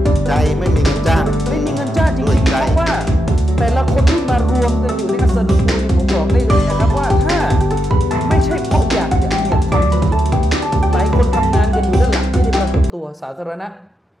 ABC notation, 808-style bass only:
X:1
M:4/4
L:1/16
Q:1/4=149
K:G
V:1 name="808-style bass" clef=bass
G,,,3 G,,,3 G,,,4 G,,,6 | z3 A,,,3 A,,,4 A,,,4 A,,,2 | D,,3 D,,3 D,,2 z2 D,,6 | z3 C,,3 C,,4 C,,4 C,,2 |
G,,,3 G,,,3 G,,,4 G,,,4 E,,2- | E,,2 A,,,2 z2 A,,,4 A,,,4 A,,,2 | D,,3 D,,3 D,,2 z2 D,,4 C,,2- | C,,2 C,,4 C,,4 C,,4 C,,2 |]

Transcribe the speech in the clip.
ใจไม่มีเงินจ้าง ไม่มีเงินจ้างจด้วยริงๆใจเพราะว่าอืมแต่ละคนที่มารวมกันอยู่ในอัสซาบิกูนเนี่ยผมบอกได้เลยนะครับว่าถ้าไม่ใช่เพราะอยากจะเนียดทำจริง ๆ เนี่ยหลายคนทำงานกันอยู่ด้านหลังไม่ได้ปรากฏตัวสาธารณะ